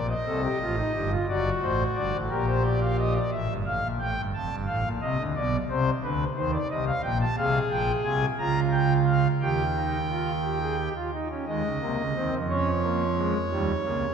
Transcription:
0.00 0.13 A#1 medium
0.00 0.13 A#2 medium
0.09 1.11 D#5 medium
0.26 0.47 C2 medium
0.26 0.47 C3 medium
0.26 0.41 A4 medium
0.43 0.58 G4 medium
0.61 0.82 A1 medium
0.61 0.82 A2 medium
0.61 0.75 F4 medium
0.77 0.92 D#4 medium
0.94 1.16 G1 medium
0.94 1.15 G2 medium
0.94 1.09 G4 medium
1.11 1.26 F4 medium
1.29 1.50 F#1 medium
1.29 1.50 F#2 loud
1.29 2.17 F#4 medium
1.29 1.50 D5 medium
1.62 1.83 A1 medium
1.62 1.83 A2 medium
1.62 1.84 C5 medium
1.96 2.11 G1 medium
1.96 2.11 G2 medium
1.96 2.17 D5 medium
2.13 2.28 A1 medium
2.13 2.28 A2 medium
2.30 3.19 A#1 medium
2.30 3.18 A#2 medium
2.30 3.18 G4 medium
2.30 2.45 A#4 medium
2.48 2.63 C5 medium
2.65 2.80 D5 medium
2.82 2.97 F5 medium
2.99 3.14 D#5 medium
3.15 3.30 D5 medium
3.32 3.47 A1 medium
3.32 3.47 A2 medium
3.32 3.53 E5 medium
3.49 3.64 G1 medium
3.49 3.64 G2 medium
3.66 3.81 A1 medium
3.66 3.81 A2 medium
3.66 3.87 F5 medium
3.83 3.98 A#1 soft
3.83 3.98 A#2 medium
4.00 4.15 A1 medium
4.00 4.15 A2 medium
4.00 4.21 G5 medium
4.17 4.32 G1 medium
4.17 4.32 G2 medium
4.34 4.49 F1 medium
4.34 4.49 F2 medium
4.34 4.55 A5 medium
4.51 4.66 G1 medium
4.51 4.66 G2 medium
4.67 4.82 A1 medium
4.67 4.82 A2 medium
4.67 4.88 F5 medium
4.84 4.99 A#1 medium
4.84 4.99 A#2 medium
5.02 5.16 C2 medium
5.02 5.16 C3 medium
5.02 5.23 D#5 medium
5.19 5.34 D2 medium
5.19 5.33 D3 medium
5.36 5.57 B1 medium
5.36 5.57 B2 medium
5.36 5.57 D5 medium
5.69 5.90 C2 medium
5.69 5.90 C3 medium
5.69 5.90 C5 medium
6.04 6.24 D2 medium
6.04 6.24 D3 medium
6.04 6.24 B4 medium
6.37 6.57 D#2 medium
6.37 6.57 D#3 medium
6.37 6.51 C5 medium
6.53 6.68 D5 medium
6.70 6.91 C2 medium
6.70 6.91 C3 medium
6.70 6.85 D#5 medium
6.87 7.01 F5 medium
7.03 7.24 A#1 medium
7.03 7.24 A#2 medium
7.03 7.18 G5 medium
7.21 7.35 A5 medium
7.37 7.58 C2 medium
7.37 7.58 C3 medium
7.37 8.25 G#4 medium
7.37 7.58 F5 medium
7.71 7.92 A#1 medium
7.71 7.92 A#2 medium
7.71 7.92 G5 medium
8.05 8.26 C2 medium
8.05 8.26 C3 medium
8.05 8.26 G#5 medium
8.39 9.27 C#2 medium
8.39 9.27 C#3 medium
8.39 9.27 F4 medium
8.39 8.60 A#5 medium
8.72 8.93 G5 medium
9.06 9.28 F5 medium
9.41 10.89 D#2 medium
9.41 10.89 D#3 medium
9.41 9.62 G4 medium
9.41 10.89 G5 medium
9.76 9.97 D#4 medium
10.10 10.31 F4 medium
10.44 10.59 G4 medium
10.61 10.76 G#4 medium
10.78 10.93 G4 soft
10.95 11.10 F4 medium
11.13 11.28 D#4 medium
11.30 11.45 C#4 medium
11.47 11.62 D#2 medium
11.47 11.62 D#3 medium
11.47 11.68 G#3 medium
11.47 12.35 D#5 medium
11.64 11.79 C#2 medium
11.64 11.79 C#3 medium
11.81 11.96 C2 medium
11.81 11.96 C3 medium
11.81 12.02 A#3 medium
11.98 12.13 C#2 medium
11.98 12.13 C#3 medium
12.16 12.30 D#2 medium
12.16 12.30 D#3 medium
12.16 12.37 C4 medium
12.32 13.34 F2 medium
12.32 13.34 F3 medium
12.49 12.70 C#4 medium
12.49 14.13 C#5 medium
12.83 13.04 A#3 medium
13.17 13.38 G#3 medium
13.51 13.72 D#2 medium
13.51 13.72 D#3 medium
13.51 13.72 G3 medium
13.84 14.05 C#2 medium
13.84 14.05 C#3 medium
13.84 14.05 A#3 medium

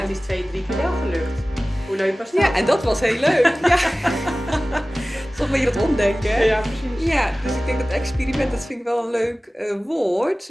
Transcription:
0.00 0.73 G1 medium
0.00 0.63 G3 medium
0.00 0.65 A#3 medium
0.00 0.66 D4 medium
0.00 0.68 A4 medium
0.30 kick medium
0.30 ride medium
0.55 snare soft
0.69 1.54 C2 medium
0.69 2.32 G3 medium
0.69 2.34 C4 medium
0.69 ride medium
0.75 2.35 D#4 medium
0.75 2.37 A#4 medium
1.15 ride medium
1.38 kick loud
1.57 1.78 G1 loud
1.57 snare loud
1.57 ride medium
1.99 ride medium
2.38 3.75 D#2 medium
2.38 4.01 G3 medium
2.38 4.03 D4 medium
2.38 kick loud
2.38 ride medium
2.44 4.05 D#4 medium
2.44 4.06 A#4 medium
2.66 snare soft
2.83 kick medium
2.83 ride medium
3.08 snare soft
3.26 snare loud
3.26 ride medium
3.68 kick medium
3.68 ride medium
3.92 5.34 G#1 loud
3.92 ride soft
4.07 5.70 G3 medium
4.07 5.72 C4 medium
4.07 ride medium
4.14 5.74 D4 medium
4.14 5.75 A#4 medium
4.53 kick medium
4.53 ride medium
4.95 snare loud
4.95 ride medium
5.38 5.75 G#1 medium
5.38 ride medium
5.76 7.39 G3 medium
5.76 7.41 A#3 medium
5.76 kick loud
5.76 ride medium
5.80 7.49 G1 loud
5.80 7.43 D4 medium
5.85 7.44 A4 medium
6.22 kick medium
6.22 open hi-hat medium
6.47 snare medium
6.64 snare loud
6.64 ride medium
7.06 kick medium
7.06 ride medium
7.31 snare soft
7.45 8.71 G3 medium
7.45 8.71 C4 medium
7.45 ride medium
7.49 8.30 C2 medium
7.49 8.71 D#4 medium
7.55 8.71 A#4 medium
7.91 ride medium
8.14 kick loud
8.33 8.54 G1 loud
8.33 snare loud
8.33 ride medium

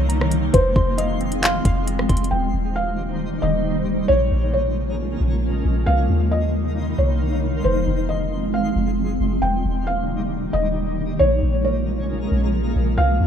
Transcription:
0.00 0.51 C2 loud
0.00 0.52 C3 medium
0.00 0.52 D#3 medium
0.00 0.52 G3 medium
0.00 0.50 A#3 medium
0.00 0.52 A#3 medium
0.00 0.52 D#4 medium
0.00 0.54 D#4 medium
0.00 0.50 C#5 medium
0.00 0.54 D#5 loud
0.00 2.28 C6 loud
0.09 0.54 A#5 medium
0.09 closed hi-hat medium
0.21 cross-stick medium
0.31 closed hi-hat medium
0.53 0.75 F1 loud
0.53 2.30 F3 medium
0.53 2.30 G#3 medium
0.53 2.30 C4 medium
0.53 2.30 F4 medium
0.53 0.95 C5 medium
0.53 kick loud
0.53 closed hi-hat medium
0.76 1.61 F1 loud
0.76 1.42 C6 loud
0.76 kick loud
0.98 1.40 D#5 medium
0.98 1.64 F5 medium
0.98 closed hi-hat medium
1.21 1.86 C4 medium
1.21 closed hi-hat soft
1.32 closed hi-hat medium
1.42 1.84 F5 medium
1.42 2.08 C6 loud
1.42 clap loud
1.42 closed hi-hat medium
1.65 2.08 F1 loud
1.65 2.32 F5 medium
1.65 kick loud
1.65 closed hi-hat medium
1.87 2.31 C4 medium
1.87 closed hi-hat medium
1.99 cross-stick medium
2.09 2.31 F1 loud
2.09 2.32 C6 medium
2.09 kick medium
2.09 closed hi-hat medium
2.17 closed hi-hat medium
2.24 closed hi-hat medium
2.31 2.53 D#1 loud
2.31 4.08 C3 medium
2.31 4.08 D#3 medium
2.31 4.08 G3 medium
2.31 7.61 A#3 medium
2.31 4.08 D#4 medium
2.31 4.08 C5 medium
2.31 2.73 G5 medium
2.54 3.39 D#1 loud
2.76 3.39 F5 medium
3.42 4.07 D#1 loud
3.42 4.05 D#5 medium
4.08 4.31 A#1 loud
4.08 5.85 C#3 medium
4.08 5.85 F3 medium
4.08 5.85 G#3 medium
4.08 5.85 C#4 medium
4.08 5.85 F4 medium
4.08 5.85 A#4 medium
4.08 4.51 C#5 loud
4.32 5.17 A#1 loud
4.54 5.39 C#5 medium
5.21 5.63 A#1 loud
5.65 5.86 A#1 loud
5.86 6.09 C2 loud
5.86 7.63 C3 medium
5.86 7.63 D#3 medium
5.86 7.63 G3 medium
5.86 7.63 A#3 medium
5.86 7.63 D#4 medium
5.86 6.29 F5 medium
5.86 11.16 C6 medium
6.10 6.95 D#2 loud
6.31 6.94 D#5 medium
6.98 7.62 C2 loud
6.98 7.61 C#5 medium
7.64 7.86 F1 loud
7.64 9.41 F3 medium
7.64 9.41 G#3 medium
7.64 9.41 C4 medium
7.64 9.41 F4 medium
7.64 8.06 C5 medium
7.87 8.73 F1 loud
8.09 8.51 D#5 medium
8.54 8.96 F5 medium
8.76 9.19 F1 loud
9.20 9.42 F1 loud
9.42 9.64 D#1 loud
9.42 11.19 C3 medium
9.42 11.19 D#3 medium
9.42 11.19 G3 medium
9.42 13.27 A#3 medium
9.42 11.19 D#4 medium
9.42 9.84 G5 medium
9.65 10.50 D#1 loud
9.87 10.50 F5 medium
10.53 11.18 D#1 loud
10.53 11.16 D#5 medium
11.19 11.42 A#1 loud
11.19 12.97 C#3 medium
11.19 12.97 F3 medium
11.19 12.96 G#3 medium
11.19 12.97 G#3 medium
11.19 12.96 C#4 medium
11.19 12.97 F4 medium
11.19 12.96 A#4 loud
11.19 11.62 C#5 loud
11.43 12.28 A#1 loud
11.64 12.50 C#5 medium
12.32 12.74 A#1 loud
12.76 12.97 A#1 loud
12.98 13.20 C2 loud
12.98 13.27 C3 medium
12.98 13.27 D#3 medium
12.98 13.27 G3 medium
12.98 13.27 A#3 medium
12.98 13.27 D#4 medium
12.98 13.27 F5 medium
12.98 13.27 C6 medium
13.20 13.27 D#2 loud

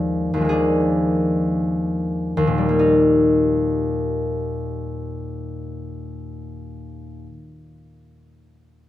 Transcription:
0.00 0.32 D#2 medium
0.00 0.36 F3 medium
0.00 0.40 G#3 medium
0.00 0.44 A#3 medium
0.00 2.55 F4 loud
0.00 0.48 G#4 medium
0.00 2.54 D5 loud
0.00 2.00 F5 loud
0.34 2.36 D#2 medium
0.34 2.79 F3 medium
0.41 2.81 G#3 medium
0.41 2.67 A#3 medium
0.49 2.85 D4 medium
0.49 2.85 G#4 medium
2.37 7.24 D#2 medium
2.47 7.34 A#2 medium
2.58 7.45 G3 medium
2.69 7.55 A#3 medium
2.79 7.66 D#4 medium

